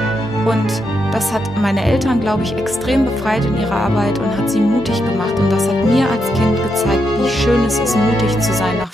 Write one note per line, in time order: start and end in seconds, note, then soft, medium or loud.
0.00 0.26 A1 medium
0.00 0.26 A2 medium
0.00 0.84 A2 soft
0.00 0.64 A3 soft
0.00 0.14 C#4 soft
0.00 0.79 C#4 medium
0.00 0.14 E4 soft
0.00 0.79 A4 medium
0.00 0.13 B4 medium
0.00 0.13 A5 soft
0.14 0.31 C#4 soft
0.14 0.47 E4 soft
0.14 0.31 E4 soft
0.14 0.28 A5 soft
0.29 0.77 A1 soft
0.29 0.77 A2 soft
0.29 0.46 C#4 soft
0.29 0.49 E4 soft
0.29 0.84 A4 soft
0.29 0.64 A4 soft
0.29 0.47 A5 soft
0.48 0.65 C#4 soft
0.48 0.84 E4 soft
0.48 0.65 E4 soft
0.48 0.65 A5 soft
0.64 0.84 A3 soft
0.64 0.83 C#4 soft
0.64 0.83 E4 soft
0.64 0.73 G#4 soft
0.64 0.83 A5 soft
0.82 1.29 G1 soft
0.82 1.87 G2 soft
0.82 1.29 G2 soft
0.82 1.65 D4 soft
0.82 1.00 D4 soft
0.82 1.33 G4 soft
0.82 1.00 G4 soft
0.82 1.65 A#4 soft
0.82 0.99 A#5 soft
1.00 1.66 A#3 soft
1.00 1.18 D4 soft
1.00 1.18 G4 soft
1.00 1.16 A#5 soft
1.17 1.35 D4 soft
1.17 1.50 G4 soft
1.17 1.35 G4 soft
1.17 1.32 A#5 soft
1.34 1.80 G1 soft
1.34 1.80 G2 soft
1.34 1.52 D4 soft
1.34 1.52 G4 soft
1.34 1.87 A#4 soft
1.34 1.51 A#5 soft
1.52 1.67 D4 soft
1.52 1.87 G4 soft
1.52 1.69 G4 soft
1.52 1.67 A#5 soft
1.68 1.87 A#3 soft
1.68 1.85 D4 soft
1.68 1.86 G4 soft
1.68 1.85 A#5 soft
1.85 2.28 F1 medium
1.85 2.88 F2 soft
1.85 2.28 F2 medium
1.85 2.33 F2 medium
1.85 2.18 C4 medium
1.85 2.01 F4 soft
1.85 2.33 F4 soft
1.85 2.03 A4 soft
1.85 2.00 C5 soft
2.01 2.87 C3 soft
2.01 2.18 F4 soft
2.01 2.19 A4 soft
2.01 2.16 C5 soft
2.17 2.37 G3 medium
2.17 2.88 A3 soft
2.17 2.34 F4 soft
2.17 2.36 A4 soft
2.17 2.35 C5 soft
2.35 2.78 F1 medium
2.35 2.78 F2 medium
2.35 2.70 A3 soft
2.35 2.69 C4 soft
2.35 2.51 F4 soft
2.35 2.86 A4 medium
2.35 2.52 C5 soft
2.39 2.53 A4 soft
2.53 2.68 F4 soft
2.53 2.88 A4 soft
2.53 2.69 A4 soft
2.53 2.67 C5 soft
2.68 2.79 A3 medium
2.68 2.88 C4 soft
2.68 2.84 F4 soft
2.68 2.87 A4 soft
2.68 2.85 C5 soft
2.85 3.28 C#2 medium
2.85 3.28 C#3 medium
2.85 3.88 C#3 soft
2.85 3.19 G#3 medium
2.85 3.01 F4 soft
2.85 3.36 F4 medium
2.85 3.03 G#4 soft
2.85 3.02 C#5 soft
3.02 3.88 G#3 soft
3.02 3.19 F4 soft
3.02 3.20 G#4 soft
3.02 3.20 C#5 soft
3.20 3.37 G3 medium
3.20 4.35 C#4 soft
3.20 3.35 F4 soft
3.20 3.35 G#4 soft
3.20 3.37 C#5 soft
3.36 3.79 C#2 medium
3.36 3.78 C#3 medium
3.36 3.86 F3 medium
3.36 3.51 F4 soft
3.36 3.70 F4 soft
3.36 3.53 G#4 soft
3.36 3.55 G#4 medium
3.36 3.52 C#5 soft
3.52 3.67 F4 soft
3.52 3.88 G#4 soft
3.52 3.69 G#4 soft
3.52 3.70 A#4 medium
3.52 3.69 C#5 soft
3.69 3.85 F4 soft
3.69 3.88 F4 soft
3.69 3.86 G#4 soft
3.69 3.84 C#5 soft
3.73 3.79 G#4 medium
3.85 4.28 A1 medium
3.85 4.28 A2 medium
3.85 4.88 A2 soft
3.85 4.20 C#4 medium
3.85 4.02 E4 soft
3.85 4.35 F#4 medium
3.85 4.02 A4 soft
3.85 4.02 C#5 soft
4.03 4.88 E3 soft
4.03 4.18 E4 soft
4.03 4.19 A4 soft
4.03 4.18 C#5 soft
4.19 4.37 A3 medium
4.19 4.88 A3 soft
4.19 4.33 E4 soft
4.19 4.35 A4 soft
4.19 4.33 C#5 soft
4.34 4.78 A1 medium
4.34 4.78 A2 medium
4.34 4.69 C#4 soft
4.34 4.68 C#4 medium
4.34 4.51 E4 soft
4.34 4.86 E4 medium
4.34 4.52 A4 soft
4.34 4.51 C#5 soft
4.52 4.68 E4 soft
4.52 4.87 E4 soft
4.52 4.69 A4 soft
4.52 4.67 C#5 soft
4.68 4.77 C#4 medium
4.68 4.87 C#4 soft
4.68 4.86 E4 soft
4.68 4.86 A4 soft
4.68 4.85 C#5 soft
4.85 5.28 G1 medium
4.85 5.27 G2 medium
4.85 5.87 G2 soft
4.85 5.19 A#3 medium
4.85 5.85 G4 medium
4.85 5.02 G4 medium
4.85 5.02 A#4 soft
4.85 5.00 D5 soft
5.02 5.87 D3 soft
5.02 5.19 G4 soft
5.02 5.19 A#4 soft
5.02 5.18 D5 soft
5.19 5.36 A3 medium
5.19 5.87 A#3 soft
5.19 5.36 G4 soft
5.19 5.36 A#4 soft
5.19 5.34 D5 soft
5.36 5.78 G1 medium
5.36 5.77 G2 medium
5.36 5.86 G3 medium
5.36 5.69 D4 soft
5.36 5.52 G4 soft
5.36 5.53 A#4 soft
5.36 5.52 D5 medium
5.52 5.87 G4 soft
5.52 5.68 G4 soft
5.52 5.68 A#4 soft
5.52 5.68 D5 soft
5.69 5.87 D4 soft
5.69 5.85 G4 soft
5.69 5.85 A#4 soft
5.69 5.85 D5 soft
5.84 6.28 F1 medium
5.84 6.87 F2 medium
5.84 6.27 F2 medium
5.84 6.18 C4 medium
5.84 6.35 A4 medium
5.84 6.03 A4 medium
5.84 6.00 C5 medium
5.84 6.01 F5 medium
6.02 6.87 C3 soft
6.02 6.19 A4 soft
6.02 6.18 C5 soft
6.02 6.19 F5 medium
6.19 6.35 G3 medium
6.19 6.87 C4 soft
6.19 6.36 A4 medium
6.19 6.36 C5 medium
6.19 6.35 F5 soft
6.35 6.77 F1 medium
6.35 6.77 F2 medium
6.35 6.67 A3 medium
6.35 6.84 F4 medium
6.35 6.69 F4 soft
6.35 6.50 A4 medium
6.35 6.53 C5 soft
6.35 6.51 F5 medium
6.52 6.68 A4 soft
6.52 6.88 A4 soft
6.52 6.70 C5 soft
6.52 6.66 F5 soft
6.68 6.85 A3 medium
6.68 7.36 F4 soft
6.68 6.86 A4 soft
6.68 6.84 F5 soft
6.72 6.87 C5 medium
6.85 7.27 C#2 medium
6.85 7.27 C#3 medium
6.85 7.87 C#3 medium
6.85 7.19 F4 medium
6.85 7.85 G#4 medium
6.85 7.02 G#4 medium
6.85 7.03 C#5 medium
6.85 7.02 F5 medium
7.02 7.87 G#3 soft
7.02 7.19 G#4 soft
7.02 7.18 C#5 soft
7.02 7.19 F5 soft
7.19 7.26 C4 medium
7.19 8.19 C#4 soft
7.19 7.36 G#4 medium
7.19 7.36 C#5 soft
7.19 7.33 F5 medium
7.34 7.78 C#2 medium
7.34 7.78 C#3 medium
7.34 7.67 C#4 medium
7.34 7.68 F4 soft
7.34 7.51 C#5 medium
7.34 7.50 F5 medium
7.39 7.52 G#4 medium
7.51 7.88 G#4 soft
7.51 7.69 G#4 soft
7.51 7.69 C#5 soft
7.51 7.68 F5 medium
7.68 7.85 C#4 medium
7.68 7.87 F4 soft
7.68 7.87 G#4 soft
7.68 7.85 C#5 medium
7.68 7.86 F5 soft
7.84 8.84 A1 medium
7.84 8.84 A2 medium
7.84 8.36 B3 medium
7.84 7.95 F#4 medium
7.84 8.34 C#5 medium
7.84 8.33 E5 medium
7.89 8.35 A4 medium
8.02 8.84 E3 soft
8.02 8.22 E4 medium
8.20 8.84 C#4 soft
8.20 8.42 D#4 medium
8.37 8.71 A3 medium
8.37 8.72 C#4 medium
8.37 8.69 E4 soft
8.37 8.84 A4 medium
8.37 8.84 C#5 medium
8.37 8.62 E5 medium
8.54 8.84 A4 soft
8.63 8.84 E5 soft
8.71 8.84 G#3 medium
8.71 8.84 E4 soft